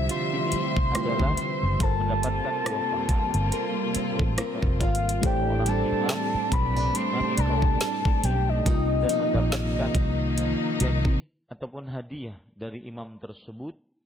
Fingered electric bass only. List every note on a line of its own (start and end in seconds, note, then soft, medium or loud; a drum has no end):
0.52 muted fingered electric bass stroke soft
0.77 0.92 C2 medium
0.95 muted fingered electric bass stroke soft
1.20 1.35 D2 medium
1.63 1.78 F#1 medium
1.81 2.39 G1 loud
3.09 muted fingered electric bass stroke soft
3.34 3.50 G1 medium
3.95 muted fingered electric bass stroke soft
4.20 4.35 A1 medium
4.63 4.81 F1 medium
4.81 5.18 G#1 medium
5.23 5.82 A1 loud
5.92 muted fingered electric bass stroke soft
6.34 muted fingered electric bass stroke medium
6.52 6.89 B1 loud
7.20 muted fingered electric bass stroke medium
7.38 7.75 C2 loud
8.24 8.60 B1 medium
8.66 9.03 C2 loud
9.34 9.87 A#1 medium
9.95 10.53 C2 medium
10.81 11.02 C2 loud
11.05 11.20 C3 loud